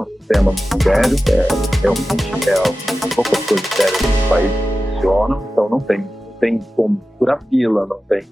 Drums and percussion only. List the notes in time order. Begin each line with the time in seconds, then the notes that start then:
0.34 kick, snare, closed hi-hat, shaker
0.57 open hi-hat, shaker
0.71 closed hi-hat, shaker
0.80 kick, snare, closed hi-hat, shaker
0.95 shaker
1.03 open hi-hat, shaker
1.18 closed hi-hat, shaker
1.27 kick, snare, closed hi-hat, shaker
1.50 open hi-hat, shaker
1.64 closed hi-hat, shaker
1.73 kick, snare, closed hi-hat, shaker
1.96 open hi-hat, shaker
2.10 closed hi-hat, shaker
2.19 kick, snare, closed hi-hat, shaker
2.42 snare, open hi-hat, shaker
2.56 closed hi-hat, shaker
2.65 kick, snare, closed hi-hat, shaker
2.79 shaker
2.88 snare, open hi-hat, shaker
3.02 closed hi-hat, shaker
3.11 kick, snare, closed hi-hat, shaker
3.25 snare
3.34 snare, open hi-hat, shaker
3.48 snare, closed hi-hat, shaker
3.57 kick, snare, closed hi-hat, shaker
3.64 snare
3.71 snare
3.76 snare
3.80 snare, open hi-hat, shaker
3.87 snare
3.94 snare, closed hi-hat, shaker
3.99 snare
4.03 snare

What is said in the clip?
um tema muito sério, é, realmente é uma das poucas coisas sérias nesse país que funcionam, então não tem, não tem como furar fila, não tem